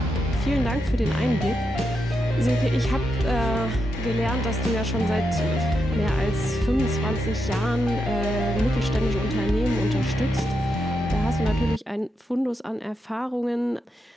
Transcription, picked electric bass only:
0.00 0.30 D#1 loud
0.33 0.66 C1 loud
0.69 1.02 C1 medium
1.04 1.38 D#1 medium
1.40 1.74 C1 medium
1.76 2.80 A#1 medium
2.85 3.52 C2 loud
3.56 4.24 A#1 loud
4.27 4.95 C1 loud
4.98 5.32 F1 medium
5.34 6.03 D#1 loud
6.08 6.41 C1 medium
6.42 6.76 C1 medium
6.79 7.12 D#1 loud
7.14 7.48 C1 medium
7.50 8.54 A#1 medium
8.59 9.27 C2 loud
9.31 9.99 A#1 loud
10.02 10.70 C1 loud
10.74 11.08 F1 medium
11.10 11.77 D#1 loud

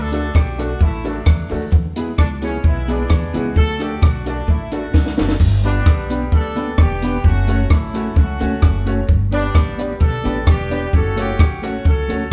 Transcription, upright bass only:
0.00 0.28 D2 loud
0.35 0.74 B1 medium
0.81 1.20 A1 medium
1.27 1.47 E2 medium
1.51 1.70 D2 medium
1.73 2.12 E2 loud
2.19 2.58 C#2 medium
2.64 3.03 B1 medium
3.10 3.31 E2 loud
3.35 3.53 C#2 loud
3.57 3.96 D2 loud
4.03 4.42 B1 medium
4.49 4.88 A1 medium
4.95 5.15 C#2 loud
5.19 5.38 F#1 medium
5.40 5.80 G1 loud
5.87 6.26 B1 medium
6.33 6.72 D2 medium
6.78 7.18 E1 medium
7.25 7.64 F#1 loud
7.70 8.10 A1 medium
8.17 8.37 C#2 medium
8.41 8.60 D2 medium
8.63 9.02 F#1 loud
9.09 9.48 G1 loud
9.55 9.94 A1 medium
10.01 10.22 B1 medium
10.25 10.44 A1 medium
10.47 10.86 E1 loud
10.94 11.33 F#1 loud
11.40 11.79 A1 medium
11.86 12.06 C#2 medium
12.10 12.28 D2 medium

